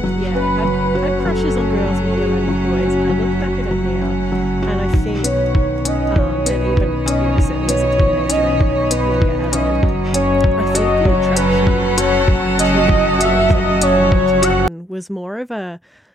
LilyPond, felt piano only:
\new Staff \with { instrumentName = "Felt piano" } { \clef bass \time 4/4 \key fis \dorian \tempo 4 = 98 fis8 cis'8 fis8 fis'8 fis8 cis'8 fis8 fis'8 | fis8 cis'8 fis8 fis'8 fis8 cis'8 fis8 fis'8 | dis8 b8 dis8 cis'8 dis8 b8 dis8 cis'8 | dis8 b8 dis8 cis'8 dis8 b8 dis8 cis'8 |
fis8 cis'8 fis8 fis'8 fis8 cis'8 fis8 fis'8 | fis8 cis'8 fis8 fis'8 fis8 cis'8 fis8 fis'8 | }